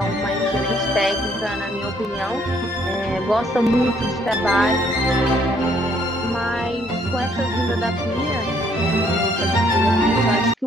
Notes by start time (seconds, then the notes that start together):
Already playing: D4 G4 D5
0.04 A#2 F3 A#6
0.12 C7
0.19 A#1 A#2 G3 A#6
0.37 A#2 D3
0.52 C2 C3 C4 E4 G6
0.69 C3 A#3
0.85 C2 C3 C4
1.00 C3 G3
1.17 C2 C3 C4 C5
1.33 C3 A#3
1.49 C2 C3 C4 E6
1.66 C3 G3
1.81 F1 F2 C4 F4 F6
1.98 F2 A#3
2.13 F1 F2 C4 G6
2.30 F2 A3 A#6
2.45 F1 F2 C4 A6
2.61 F2 A#3
2.77 F1 F2 C4
2.92 F2 A3
3.08 E1 E2 C4 G4 A#4 C5 C6
3.24 E2 A#3
3.39 E1 E2 C4 D6
3.54 E2 A#3
3.70 E1 E2 C4 E6
3.85 E2 A#3
4.01 E1 E2 C4 G6
4.16 E2 A#3
4.32 F1 F2 C4 F4 A4 C5 A6
4.48 C7
4.63 A#6
4.94 C2 C4 E4 G4 C5 C7
5.10 A6
5.26 G6
5.58 F1 F2 C4 F4 A4 C5 F6
6.24 A2
6.55 G2 E3 E5 E6
6.87 F2 F3 A3 F4 F5 F6
7.04 F2 G3
7.18 F2 G3 A3 G5 G6
7.35 F2 F3 A#3 A#5 A#6
7.50 F2 A3 A5 A6
7.67 F2 G3
7.81 F2 F3 A3 F5 F6
7.97 F2 D3 F3 D5 D6
8.12 E2 C3 A#3 G4 C5 C6
8.29 E2 A3
8.44 E2 D3 A#3 D5 D6
8.60 E2 G3
8.75 E2 E3 A#3 E5 E6
8.91 E2 A3
9.06 E2 F3 A#3 F5 F6
9.22 E2 G3
9.37 F2 G3 C4 F4 G5 G6
9.53 F2 A#3 A#5 A#6
9.69 F2 A3 C4 A5 A6
9.84 F2 A3
10.00 A#1 A#3 D4 G4 A#5 A#6
10.09 C7
10.16 A#1 C4 A#6
10.25 C7
10.32 A#1 D4 A#6
10.48 A#1 A#3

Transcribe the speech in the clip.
uma excelente técnica, na minha opinião, é, gosta muito de trabalho, é, mas com essa vinda da Pia, né, como eu falei anteriormente, eu acho que